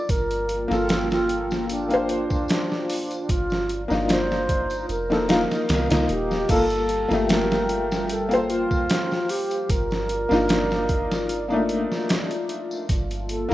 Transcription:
0.00 6.46 F4 medium
0.00 0.12 D5 loud
0.09 0.67 G1 medium
0.09 3.26 A#3 medium
0.09 0.71 A#4 loud
0.09 3.26 G5 medium
0.09 kick loud
0.09 closed hi-hat medium
0.09 tambourine medium
0.31 closed hi-hat soft
0.31 tambourine soft
0.49 closed hi-hat medium
0.68 2.27 G1 medium
0.68 1.84 A#3 medium
0.68 1.85 F4 medium
0.68 1.09 F4 loud
0.68 snare soft
0.68 tambourine medium
0.72 1.86 A4 loud
0.89 snare loud
0.89 closed hi-hat medium
0.89 tambourine medium
1.11 1.66 F4 loud
1.11 snare medium
1.11 tambourine soft
1.29 closed hi-hat medium
1.51 snare soft
1.51 tambourine medium
1.70 3.32 D4 medium
1.70 closed hi-hat medium
1.70 tambourine medium
1.89 3.26 A#3 medium
1.89 3.27 F4 medium
1.89 closed hi-hat soft
1.89 tambourine soft
1.94 3.28 C5 medium
2.09 closed hi-hat medium
2.30 kick medium
2.30 tambourine medium
2.48 snare loud
2.48 closed hi-hat medium
2.48 tambourine medium
2.70 snare soft
2.70 tambourine soft
2.90 open hi-hat medium
3.11 closed hi-hat soft
3.11 tambourine medium
3.29 3.87 G1 medium
3.29 3.84 F4 loud
3.29 4.88 D5 medium
3.29 6.46 A#5 medium
3.29 kick loud
3.29 closed hi-hat medium
3.29 tambourine medium
3.50 snare soft
3.50 tambourine soft
3.69 closed hi-hat medium
3.88 4.86 G1 medium
3.88 4.86 A#3 medium
3.88 4.87 D4 medium
3.88 4.87 D#4 medium
3.88 tambourine medium
3.92 4.88 F4 loud
3.92 snare soft
4.09 4.86 C5 loud
4.09 snare loud
4.09 closed hi-hat medium
4.09 tambourine medium
4.31 snare soft
4.31 tambourine soft
4.49 kick medium
4.49 closed hi-hat medium
4.70 closed hi-hat soft
4.70 tambourine medium
4.89 5.47 F1 medium
4.89 6.06 A#4 medium
4.89 6.48 D#5 medium
4.89 closed hi-hat medium
4.89 tambourine medium
5.10 5.25 A#3 medium
5.10 5.26 D#4 medium
5.10 5.26 A4 medium
5.10 snare soft
5.10 tambourine soft
5.28 5.85 A#3 medium
5.28 5.85 D#4 medium
5.28 5.86 F4 loud
5.28 snare loud
5.28 closed hi-hat medium
5.51 snare soft
5.51 tambourine medium
5.69 5.88 C2 loud
5.69 snare loud
5.69 closed hi-hat medium
5.69 tambourine medium
5.89 6.07 C2 loud
5.89 6.46 A#3 medium
5.89 6.47 D#4 medium
5.89 6.48 F4 medium
5.89 snare loud
5.89 closed hi-hat medium
5.89 tambourine soft
6.09 6.45 D#1 medium
6.09 6.52 G4 medium
6.09 closed hi-hat medium
6.31 snare soft
6.31 tambourine medium
6.48 7.07 G1 loud
6.48 9.66 G3 medium
6.48 7.02 A#3 loud
6.48 13.54 F4 medium
6.48 7.02 F4 medium
6.48 7.30 A4 loud
6.48 7.03 A4 loud
6.48 9.66 G5 loud
6.48 kick loud
6.48 closed hi-hat medium
6.48 crash medium
6.48 tambourine medium
6.70 closed hi-hat soft
6.70 tambourine soft
6.89 closed hi-hat medium
7.08 8.67 G1 medium
7.08 8.24 A#3 medium
7.08 8.26 F4 medium
7.08 snare soft
7.08 tambourine medium
7.13 8.27 A3 loud
7.29 8.06 A#4 loud
7.29 snare loud
7.29 closed hi-hat medium
7.29 tambourine medium
7.51 snare medium
7.51 tambourine soft
7.69 closed hi-hat medium
7.92 snare medium
7.92 tambourine medium
8.09 8.52 A4 loud
8.09 closed hi-hat medium
8.09 tambourine medium
8.29 9.66 A#3 medium
8.29 9.67 F4 medium
8.29 closed hi-hat soft
8.29 tambourine soft
8.33 9.68 C5 medium
8.50 9.32 F4 loud
8.50 closed hi-hat medium
8.71 kick loud
8.71 tambourine medium
8.89 snare loud
8.89 closed hi-hat medium
8.89 tambourine medium
9.11 snare soft
9.11 tambourine soft
9.29 9.72 G4 medium
9.29 open hi-hat medium
9.51 closed hi-hat soft
9.51 tambourine medium
9.69 10.27 G1 loud
9.69 12.10 A#4 loud
9.69 12.86 D5 medium
9.69 kick loud
9.69 closed hi-hat medium
9.69 tambourine medium
9.91 snare soft
9.91 tambourine soft
10.09 closed hi-hat medium
10.29 11.87 G1 medium
10.29 11.45 A#3 medium
10.29 11.45 D4 medium
10.29 11.46 D#4 medium
10.29 snare soft
10.29 tambourine medium
10.33 11.47 F4 loud
10.49 snare loud
10.49 closed hi-hat medium
10.49 tambourine medium
10.71 snare soft
10.71 tambourine soft
10.89 kick medium
10.89 closed hi-hat medium
11.11 snare medium
11.11 tambourine medium
11.29 closed hi-hat medium
11.29 tambourine medium
11.48 12.86 A#3 medium
11.48 12.87 D4 medium
11.48 12.88 D#4 medium
11.48 tambourine soft
11.53 12.88 A3 medium
11.69 closed hi-hat medium
11.92 snare soft
11.92 tambourine medium
12.09 snare loud
12.09 closed hi-hat medium
12.09 tambourine medium
12.31 closed hi-hat soft
12.31 tambourine soft
12.49 closed hi-hat medium
12.71 tambourine medium
12.89 13.47 G1 loud
12.89 13.54 A#3 medium
12.89 13.54 A5 medium
12.89 kick loud
12.89 closed hi-hat medium
12.89 tambourine medium
13.11 closed hi-hat soft
13.11 tambourine soft
13.29 13.54 A4 loud
13.29 closed hi-hat medium
13.49 13.54 A#3 loud

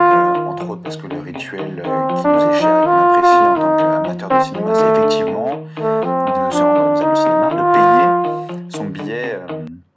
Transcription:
0.00 0.61 F4 loud
0.12 0.34 F3 medium
0.35 0.58 D#3 medium
0.61 0.83 F3 medium
0.86 1.08 D#3 medium
1.11 1.33 D3 medium
1.35 1.57 C3 medium
1.59 1.81 D#3 medium
1.85 2.06 D#3 medium
1.85 2.20 C4 medium
2.10 2.31 F3 medium
2.24 2.57 D4 medium
2.34 2.56 D#3 medium
2.59 2.81 F3 medium
2.59 2.88 D#4 loud
2.83 3.05 D#3 medium
2.83 3.21 F4 loud
3.22 3.59 F4 loud
3.32 3.54 C3 medium
3.56 3.78 D#3 medium
3.56 4.06 D#4 medium
3.80 4.02 D#3 medium
4.05 4.27 F3 medium
4.30 4.52 D#3 medium
4.30 4.41 C4 loud
4.55 4.77 F3 medium
4.55 5.49 A3 loud
4.79 5.01 D#3 medium
5.03 5.25 D3 medium
5.28 5.50 C3 medium
5.52 5.75 D#3 medium
5.77 5.99 D#3 medium
5.77 6.05 A3 medium
6.03 6.25 F3 medium
6.03 6.52 C4 medium
6.27 muted clean electric guitar stroke medium
6.52 6.74 F3 medium
6.52 7.03 D4 loud
6.76 6.98 D#3 medium
7.01 7.23 D3 medium
7.01 7.51 D#4 loud
7.26 7.48 C3 medium
7.51 7.73 D#3 medium
7.51 8.46 F4 loud
7.75 7.97 D#3 medium
8.00 8.22 F3 medium
8.25 8.47 D#3 medium
8.49 8.71 F3 medium
8.74 8.96 D#3 medium
8.99 9.21 D3 medium
9.24 9.46 C3 medium
9.49 9.67 D#3 medium

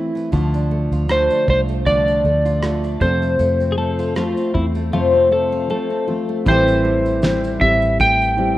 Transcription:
0.00 0.14 E3 medium
0.00 0.31 A3 soft
0.00 0.33 C4 soft
0.00 0.41 C4 soft
0.00 0.33 E4 medium
0.00 0.41 E4 medium
0.15 0.32 E3 medium
0.15 shaker soft
0.32 0.88 D2 medium
0.32 1.07 D3 medium
0.32 1.86 F3 medium
0.32 1.08 A3 medium
0.32 1.09 D4 medium
0.32 1.10 F4 medium
0.32 kick medium
0.32 shaker medium
0.54 1.29 D4 medium
0.54 shaker soft
0.71 1.09 A3 medium
0.92 1.27 D2 medium
0.92 1.48 F4 medium
0.92 shaker soft
1.08 1.47 D3 medium
1.08 1.48 A3 medium
1.08 1.69 A3 medium
1.08 1.48 D4 medium
1.08 1.46 F4 medium
1.08 1.49 C5 medium
1.08 cross-stick loud
1.08 shaker medium
1.30 2.07 D4 medium
1.30 shaker soft
1.48 2.21 C2 medium
1.48 1.86 A3 soft
1.48 1.86 D4 soft
1.48 2.45 F4 medium
1.48 1.60 C5 medium
1.48 kick loud
1.68 2.24 A3 soft
1.68 shaker soft
1.86 2.62 D3 medium
1.86 5.37 F3 medium
1.86 2.63 A3 medium
1.86 2.63 D4 medium
1.86 2.64 F4 medium
1.86 3.05 D5 medium
1.86 kick medium
1.86 shaker medium
2.08 2.83 D4 soft
2.08 shaker soft
2.24 2.97 D2 medium
2.24 2.62 A3 medium
2.24 shaker soft
2.45 3.99 F4 medium
2.45 shaker soft
2.63 3.01 D3 soft
2.63 3.01 A3 medium
2.63 3.02 D4 medium
2.63 3.01 F4 medium
2.63 cross-stick loud
2.63 shaker medium
2.84 3.10 D4 soft
2.84 shaker soft
3.01 3.37 F2 medium
3.01 4.17 F2 soft
3.01 4.17 C3 medium
3.01 4.15 F3 soft
3.01 3.22 A3 medium
3.01 4.16 A3 medium
3.01 4.17 C4 medium
3.01 4.17 F4 soft
3.01 6.04 C5 medium
3.01 kick medium
3.01 shaker soft
3.22 3.39 A3 soft
3.22 shaker soft
3.39 4.34 F2 medium
3.39 3.77 A3 medium
3.39 shaker medium
3.60 4.37 C4 medium
3.60 shaker soft
3.72 3.77 G#4 medium
3.78 4.16 A3 medium
3.78 4.16 A4 medium
3.99 4.55 F4 medium
3.99 shaker soft
4.15 4.55 F3 medium
4.15 4.75 A3 medium
4.15 4.55 A3 medium
4.15 4.54 C4 medium
4.15 4.54 F4 medium
4.15 4.56 F4 medium
4.15 cross-stick medium
4.15 shaker medium
4.37 5.13 C4 soft
4.37 shaker medium
4.54 4.90 E2 medium
4.54 4.93 A3 soft
4.54 4.93 C4 medium
4.54 4.65 E4 medium
4.54 kick medium
4.75 4.93 A3 medium
4.75 shaker soft
4.93 5.70 F2 medium
4.93 5.70 C3 medium
4.93 5.68 F3 medium
4.93 5.31 A3 medium
4.93 5.69 A3 medium
4.93 5.70 C4 medium
4.93 5.29 F4 medium
4.93 5.70 F4 medium
5.14 5.90 C4 soft
5.32 5.69 A3 medium
5.32 5.69 A4 medium
5.52 6.07 F4 medium
5.69 6.08 F3 medium
5.69 6.08 A3 medium
5.69 6.28 A3 medium
5.69 6.07 C4 medium
5.69 6.06 F4 medium
5.69 6.43 A4 medium
5.90 7.22 C4 soft
6.07 6.46 F3 soft
6.07 6.46 A3 soft
6.07 6.46 C4 soft
6.07 6.46 F4 medium
6.29 6.84 A3 medium
6.45 7.57 A1 medium
6.45 7.23 A2 medium
6.45 8.57 E3 medium
6.45 7.21 E3 medium
6.45 7.22 G3 medium
6.45 8.57 C4 medium
6.45 7.23 C4 medium
6.45 7.23 E4 medium
6.45 7.60 G4 medium
6.45 8.57 G4 medium
6.45 8.57 A4 medium
6.45 7.58 C5 loud
6.45 8.57 G5 medium
6.45 kick loud
6.45 shaker medium
6.68 shaker medium
6.85 7.99 A3 medium
7.06 shaker medium
7.22 7.61 E3 medium
7.22 7.61 G3 medium
7.22 8.37 C4 medium
7.22 7.60 C4 medium
7.22 7.59 E4 medium
7.22 snare loud
7.22 shaker medium
7.44 shaker medium
7.60 8.57 A1 medium
7.60 8.38 G3 soft
7.60 8.37 C4 soft
7.60 8.36 E4 medium
7.60 8.57 G4 medium
7.60 7.97 E5 medium
7.60 kick loud
7.82 shaker medium
8.00 8.57 A3 medium
8.00 8.57 G5 loud
8.00 kick medium
8.00 shaker medium
8.21 shaker soft
8.37 8.57 G3 soft
8.37 8.57 C4 medium
8.37 8.57 E4 medium

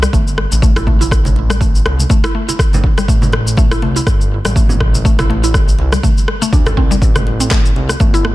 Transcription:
0.02 0.08 G3 medium
0.02 cross-stick medium
0.02 shaker medium
0.13 0.45 G1 medium
0.13 0.26 A3 loud
0.13 kick loud
0.13 muted conga soft
0.13 shaker medium
0.27 shaker soft
0.38 cross-stick medium
0.52 1.80 A1 medium
0.52 muted conga medium
0.52 shaker medium
0.62 0.75 A3 loud
0.62 kick loud
0.62 high conga medium
0.62 shaker medium
0.76 0.86 E4 loud
0.76 cross-stick medium
0.76 muted conga soft
0.76 low conga medium
0.76 shaker soft
0.87 1.00 A3 medium
0.87 kick medium
0.87 high conga medium
1.01 1.11 E4 medium
1.01 muted conga medium
1.01 shaker medium
1.11 kick loud
1.11 cross-stick medium
1.11 shaker medium
1.25 high conga loud
1.25 shaker soft
1.36 muted conga soft
1.50 1.56 G3 medium
1.50 cross-stick loud
1.50 shaker medium
1.61 1.73 A3 loud
1.61 kick loud
1.61 muted conga soft
1.61 shaker medium
1.75 shaker soft
1.85 2.04 C2 medium
1.85 cross-stick medium
1.85 muted conga medium
1.99 high conga medium
1.99 shaker medium
2.10 2.23 A3 loud
2.10 kick loud
2.10 muted conga soft
2.10 high conga medium
2.10 shaker medium
2.24 2.34 E4 loud
2.24 cross-stick loud
2.24 shaker soft
2.35 2.47 A3 medium
2.49 2.58 E4 medium
2.49 muted conga medium
2.49 shaker medium
2.59 kick loud
2.59 cross-stick medium
2.59 shaker medium
2.73 muted conga soft
2.73 high conga medium
2.73 low conga loud
2.73 shaker soft
2.84 kick medium
2.98 3.03 G3 medium
2.98 cross-stick medium
2.98 muted conga medium
2.98 shaker medium
3.08 3.77 A1 loud
3.08 3.21 A3 loud
3.08 kick loud
3.08 shaker medium
3.22 high conga loud
3.22 shaker soft
3.33 cross-stick medium
3.33 muted conga soft
3.47 shaker medium
3.57 3.70 A3 loud
3.57 kick loud
3.57 muted conga soft
3.57 shaker medium
3.71 3.81 E4 loud
3.71 cross-stick loud
3.71 shaker soft
3.82 4.00 C2 medium
3.82 3.95 A3 medium
3.82 muted conga medium
3.96 4.06 E4 medium
3.96 shaker medium
4.07 4.39 G1 medium
4.07 kick loud
4.07 cross-stick medium
4.07 muted conga soft
4.07 shaker medium
4.21 shaker soft
4.45 5.74 A1 medium
4.45 4.51 G3 medium
4.45 cross-stick medium
4.45 muted conga soft
4.45 shaker medium
4.56 4.68 A3 loud
4.56 kick loud
4.56 high conga medium
4.56 shaker medium
4.69 muted conga soft
4.69 low conga medium
4.69 shaker soft
4.80 kick medium
4.80 cross-stick medium
4.80 high conga medium
4.95 muted conga medium
4.95 shaker medium
5.05 5.18 A3 loud
5.05 kick loud
5.05 shaker medium
5.19 5.29 E4 loud
5.19 cross-stick medium
5.19 high conga loud
5.19 shaker soft
5.30 5.42 A3 medium
5.30 muted conga soft
5.44 5.53 E4 medium
5.44 shaker medium
5.54 kick loud
5.54 cross-stick medium
5.54 muted conga soft
5.54 shaker medium
5.68 shaker soft
5.79 5.97 C2 medium
5.79 muted conga soft
5.92 5.98 G3 medium
5.92 cross-stick medium
5.92 high conga medium
5.92 shaker medium
6.03 6.16 A3 loud
6.03 kick loud
6.03 muted conga soft
6.03 high conga medium
6.03 shaker medium
6.18 shaker soft
6.28 cross-stick medium
6.42 6.52 A3 loud
6.42 muted conga medium
6.42 shaker medium
6.53 6.79 D2 medium
6.53 6.60 D4 medium
6.53 kick loud
6.53 shaker medium
6.66 6.77 A4 medium
6.66 cross-stick medium
6.66 muted conga soft
6.66 high conga medium
6.66 low conga loud
6.66 shaker soft
6.77 6.96 C2 medium
6.77 6.85 C4 loud
6.77 kick medium
6.91 6.97 G3 medium
6.91 muted conga soft
6.91 shaker medium
7.02 7.71 A1 loud
7.02 kick loud
7.02 shaker medium
7.16 cross-stick medium
7.16 high conga loud
7.16 shaker soft
7.27 muted conga soft
7.40 7.50 C4 medium
7.40 shaker medium
7.51 7.63 A3 loud
7.51 kick loud
7.51 cross-stick medium
7.51 clap medium
7.51 muted conga soft
7.51 shaker medium
7.65 shaker soft
7.76 7.94 C2 medium
7.76 muted conga soft
7.89 cross-stick medium
7.89 shaker medium
8.00 8.32 G1 loud
8.00 8.13 A3 loud
8.00 kick loud
8.00 muted conga soft
8.00 shaker medium
8.14 8.24 E4 loud
8.14 shaker soft
8.25 8.35 A3 medium
8.25 cross-stick medium

